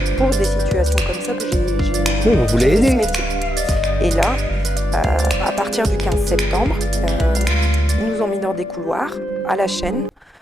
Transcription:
0.00 0.14 G1 loud
0.00 3.65 G3 medium
0.00 1.50 D4 loud
0.00 3.65 D4 medium
0.00 1.48 F4 medium
0.00 0.59 G4 loud
0.00 0.86 B4 medium
0.00 0.46 C5 loud
0.00 0.32 D5 medium
0.00 0.17 F5 loud
0.06 shaker soft
0.17 0.68 G1 medium
0.17 1.79 F5 medium
0.32 1.94 D5 medium
0.32 closed hi-hat soft
0.32 shaker medium
0.44 0.98 B4 medium
0.44 closed hi-hat soft
0.44 shaker medium
0.59 0.71 G4 medium
0.59 shaker soft
0.71 1.00 D2 loud
0.71 2.21 G4 medium
0.71 kick loud
0.71 closed hi-hat soft
0.86 1.40 B4 medium
0.86 closed hi-hat soft
0.86 shaker medium
0.92 closed hi-hat soft
0.98 1.11 F1 loud
0.98 finger snap medium
0.98 closed hi-hat soft
0.98 shaker medium
1.14 shaker soft
1.25 1.55 C5 medium
1.25 closed hi-hat soft
1.40 2.48 B4 medium
1.40 closed hi-hat soft
1.40 shaker medium
1.52 2.30 G1 loud
1.52 3.67 G4 medium
1.52 2.07 D5 loud
1.52 kick loud
1.52 closed hi-hat medium
1.52 shaker soft
1.68 shaker soft
1.79 3.41 F5 medium
1.79 kick medium
1.94 3.56 D5 medium
1.94 closed hi-hat soft
1.94 shaker medium
2.06 finger snap loud
2.06 closed hi-hat medium
2.06 shaker medium
2.21 2.33 G4 medium
2.21 shaker soft
2.33 2.84 G1 medium
2.33 3.83 G4 medium
2.33 2.59 D#5 medium
2.33 kick medium
2.48 3.02 B4 medium
2.48 closed hi-hat soft
2.48 shaker medium
2.60 3.43 F5 loud
2.60 closed hi-hat medium
2.60 shaker medium
2.76 shaker soft
2.87 kick loud
2.87 closed hi-hat soft
3.03 3.65 D1 medium
3.03 4.10 B4 medium
3.03 closed hi-hat soft
3.03 shaker medium
3.09 closed hi-hat medium
3.15 finger snap medium
3.15 closed hi-hat medium
3.15 shaker soft
3.30 shaker soft
3.42 4.50 D#5 loud
3.42 5.03 F5 medium
3.42 closed hi-hat soft
3.57 5.18 D5 medium
3.57 closed hi-hat soft
3.57 shaker medium
3.69 4.46 G1 loud
3.69 7.97 G#3 medium
3.69 7.97 C4 medium
3.69 7.97 F4 medium
3.69 kick loud
3.69 closed hi-hat medium
3.69 shaker medium
3.84 3.95 G4 medium
3.84 finger snap soft
3.84 shaker soft
3.96 5.46 G4 medium
4.11 4.64 B4 medium
4.11 closed hi-hat soft
4.11 shaker medium
4.23 finger snap loud
4.23 closed hi-hat medium
4.23 shaker medium
4.38 shaker soft
4.49 5.00 G1 medium
4.49 4.78 F5 medium
4.65 5.73 B4 medium
4.65 closed hi-hat soft
4.65 shaker medium
4.76 5.04 D5 medium
4.76 closed hi-hat medium
4.76 shaker soft
4.92 shaker soft
5.03 5.33 D2 medium
5.03 5.59 C5 loud
5.03 6.65 F5 medium
5.03 kick medium
5.03 closed hi-hat soft
5.19 6.81 D5 medium
5.19 closed hi-hat soft
5.19 shaker medium
5.25 closed hi-hat medium
5.31 5.43 F1 medium
5.31 finger snap medium
5.31 closed hi-hat medium
5.31 shaker soft
5.46 5.57 G4 medium
5.46 shaker soft
5.58 7.08 G4 medium
5.58 7.47 G#4 medium
5.58 closed hi-hat soft
5.73 6.27 B4 medium
5.73 closed hi-hat soft
5.73 shaker medium
5.85 6.62 G1 loud
5.85 7.99 B4 medium
5.85 kick loud
5.85 closed hi-hat medium
5.85 shaker medium
6.00 finger snap soft
6.00 shaker soft
6.12 kick medium
6.12 closed hi-hat soft
6.27 7.20 B4 medium
6.27 closed hi-hat soft
6.27 shaker medium
6.39 finger snap loud
6.39 closed hi-hat medium
6.39 shaker medium
6.54 shaker soft
6.66 7.16 G1 loud
6.66 7.34 F5 medium
6.66 kick medium
6.81 7.88 D5 medium
6.81 closed hi-hat soft
6.81 shaker medium
6.93 closed hi-hat medium
6.93 shaker medium
7.08 9.43 G4 medium
7.08 finger snap soft
7.08 shaker soft
7.20 7.49 B1 loud
7.20 9.25 B4 loud
7.20 kick loud
7.20 closed hi-hat soft
7.35 9.01 F5 medium
7.35 closed hi-hat soft
7.35 shaker medium
7.41 closed hi-hat medium
7.47 7.98 D2 loud
7.47 9.99 F4 medium
7.47 finger snap medium
7.47 closed hi-hat medium
7.47 shaker soft
7.62 shaker soft
7.74 closed hi-hat soft
7.89 9.73 D5 medium
7.89 closed hi-hat soft
7.89 shaker medium
8.01 10.09 G3 medium
8.01 10.09 D4 medium
8.01 10.09 F4 medium
8.01 10.09 C5 medium
8.01 closed hi-hat medium
8.43 closed hi-hat soft
8.55 closed hi-hat soft
8.82 9.07 G4 medium
8.97 closed hi-hat soft
9.09 9.92 C5 loud
9.09 closed hi-hat soft
9.36 closed hi-hat soft
9.51 closed hi-hat soft
9.57 closed hi-hat soft
9.63 closed hi-hat soft
9.90 10.09 G#4 medium
9.90 closed hi-hat soft
10.05 closed hi-hat soft

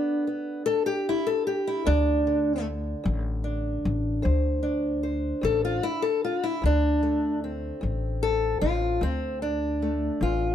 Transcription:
0.00 0.19 D2 medium
0.00 1.86 D3 medium
0.00 0.26 B3 soft
0.00 0.27 D4 loud
0.27 0.65 B3 soft
0.66 1.38 D2 medium
0.66 0.86 A4 loud
0.86 1.06 G4 loud
1.09 1.27 E4 loud
1.27 1.46 A4 medium
1.47 1.66 G4 medium
1.67 1.86 E4 medium
1.85 2.57 D2 medium
1.85 2.93 D2 medium
1.85 2.66 D4 loud
2.27 10.55 D3 medium
3.04 3.76 A1 loud
3.04 3.76 D2 medium
3.44 4.61 D4 soft
3.85 4.20 A1 medium
4.22 4.95 D2 medium
4.22 5.31 D2 medium
4.22 5.02 C5 soft
4.63 6.57 D4 soft
5.03 5.83 C5 soft
5.41 5.79 A1 medium
5.41 6.14 D2 medium
5.41 5.64 A4 loud
5.65 5.84 F4 loud
5.83 6.03 E4 loud
6.02 6.22 A4 loud
6.25 6.44 F4 medium
6.43 6.63 E4 medium
6.62 7.34 D2 medium
6.62 7.70 D2 medium
6.62 7.43 D4 medium
7.03 9.81 A3 medium
7.44 9.02 C4 soft
7.81 8.54 A1 medium
7.81 8.53 D2 medium
8.23 8.61 A4 loud
8.61 8.97 A1 medium
8.61 9.01 F4 medium
9.01 10.08 D2 medium
9.01 9.73 D2 medium
9.01 9.42 C4 medium
9.42 10.21 D4 medium
9.82 10.55 A3 soft
10.21 10.55 A1 medium
10.21 10.55 E2 medium
10.21 10.55 F4 medium

